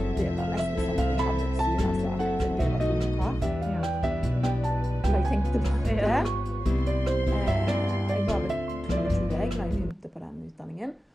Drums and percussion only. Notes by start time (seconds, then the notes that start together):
0.17 kick, closed hi-hat
0.37 closed hi-hat
0.57 cross-stick, closed hi-hat
0.77 kick, closed hi-hat
0.98 kick, closed hi-hat
1.18 cross-stick, closed hi-hat
1.38 closed hi-hat
1.59 closed hi-hat
1.78 kick, cross-stick, closed hi-hat
1.99 closed hi-hat
2.20 closed hi-hat
2.40 kick, cross-stick, closed hi-hat
2.60 kick, closed hi-hat
2.81 closed hi-hat
3.01 cross-stick, closed hi-hat
3.21 kick, closed hi-hat
3.42 kick, closed hi-hat
3.62 closed hi-hat
3.83 cross-stick, closed hi-hat
4.03 kick, closed hi-hat
4.23 kick, closed hi-hat
4.43 cross-stick, closed hi-hat
4.64 closed hi-hat
4.84 closed hi-hat
5.04 kick, cross-stick, closed hi-hat
5.24 closed hi-hat
5.45 closed hi-hat
5.65 kick, cross-stick, closed hi-hat
5.85 kick, closed hi-hat
6.05 closed hi-hat
6.25 cross-stick, closed hi-hat
6.45 closed hi-hat
6.65 kick, closed hi-hat
6.86 closed hi-hat
7.06 cross-stick, closed hi-hat
7.27 kick, closed hi-hat
7.47 kick, closed hi-hat
7.68 cross-stick, closed hi-hat
7.88 closed hi-hat
8.08 closed hi-hat
8.28 kick, cross-stick, closed hi-hat
8.49 closed hi-hat
8.69 closed hi-hat
8.89 kick, cross-stick, closed hi-hat
9.10 kick, closed hi-hat
9.30 closed hi-hat
9.51 cross-stick, closed hi-hat
9.71 kick, closed hi-hat